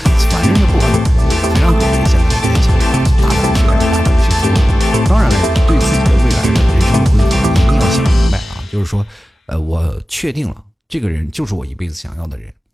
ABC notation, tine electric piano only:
X:1
M:4/4
L:1/16
Q:1/4=120
K:Am
V:1 name="Tine electric piano"
[A,CEG] z2 [A,CEG]4 [A,CEG] z [A,CEG] z [A,CEG] [A,CEA]4 | [A,CEG] z2 [A,CEG]4 [A,CEG] z [A,CEG] z [A,CEG] [A,CEA]4 | [A,CEG] z2 [A,CEG]4 [A,CEG] z [A,CEG] z [A,CEG] z4 | [A,CEG] z2 [A,CEG]4 [A,CEG] z [A,CEG] z [A,CEG] [A,C]4 |
[A,CEG]2 z12 z2 |]